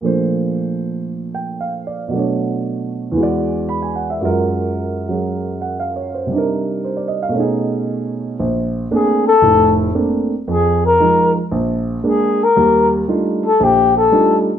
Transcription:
0.01 grand piano A#2 F3 A3 D4
0.06 grand piano C5
1.35 grand piano G5
1.61 grand piano F5
1.87 grand piano D5
2.08 grand piano B2 F#3
2.13 grand piano A3 D4
2.19 grand piano C#5
3.12 grand piano E2 E3
3.17 grand piano G#3 F#4
3.23 grand piano D5
3.69 grand piano B5
3.82 grand piano G#5
3.96 grand piano F#5
4.10 grand piano E5
4.21 grand piano F#2 F#3 G#3 F4
4.25 grand piano A#4
5.08 grand piano F#3 C#4 G#4
5.62 grand piano F#5
5.80 grand piano F5
5.96 grand piano C#5
6.14 grand piano C5
6.27 grand piano C3 G3
6.32 grand piano D4 D#4
6.38 grand piano A#4
6.85 grand piano C5
6.97 grand piano D5
7.08 grand piano D#5
7.23 grand piano F5
7.29 grand piano B2 A3
7.35 grand piano C#4 D#4
7.40 grand piano G#4
8.40 grand piano A#1
8.91 grand piano A3 A#3 C4 D4, flugelhorn G#4
9.27 flugelhorn A4
9.42 grand piano F1 A2
9.95 grand piano A3 A#3 C4 D4
10.48 grand piano F2, flugelhorn G#4
10.86 flugelhorn A#4
11.00 grand piano F3 G#3 D#4
11.52 grand piano A#1
12.04 grand piano G#3 A#3 D4
12.09 flugelhorn G#4
12.44 flugelhorn A#4
12.57 grand piano D#2 G3
13.08 grand piano G3 A3 D4 D#4 F4
13.45 flugelhorn A4
13.60 grand piano A#1, flugelhorn G4
13.97 flugelhorn A4
14.12 grand piano G3 A3 D4 D#4 F4

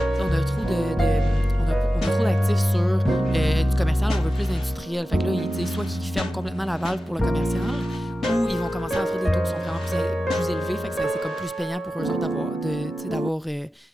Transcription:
Already playing: upright bass B1, grand piano F#3 C#4 D#4 F#4 B4 C#5
0.00 grand piano A#4
0.27 upright bass C#2
0.62 upright bass A#1, grand piano B3 D#4
0.67 grand piano F4
0.97 upright bass F#1, grand piano F5, brush sweep
1.01 grand piano C#5
1.71 grand piano B4 D#5
2.01 upright bass G2, brush sweep, snare, hi-hat pedal
2.07 grand piano A#4 C#5
3.05 upright bass C2, grand piano F#3 A#3 C4 D#4 C5, brush sweep
3.11 grand piano F#4
4.10 brush sweep, snare, hi-hat pedal
4.78 muted upright bass stroke
5.12 upright bass F2, grand piano F#3 A3 C4 D#4, brush sweep
6.17 brush sweep, snare, hi-hat pedal
6.85 snare
7.19 upright bass A#1, grand piano A#3 C#4 F4 A#4, brush sweep
8.23 grand piano C5, brush sweep, snare, hi-hat pedal
8.29 grand piano G#4
8.91 grand piano C#5, muted upright bass stroke, snare
8.95 grand piano D#4 A#4
9.25 upright bass F2, grand piano D#5, brush sweep
9.32 grand piano C5
9.92 grand piano C#5
9.98 grand piano A#4
10.27 grand piano C5, brush sweep, snare, hi-hat pedal
10.34 grand piano G#4
10.97 grand piano C#5, muted upright bass stroke
11.04 grand piano A4
11.98 grand piano C#3 A3
12.04 grand piano B3 F4
12.10 grand piano A4
13.09 grand piano A3 C#4 F4

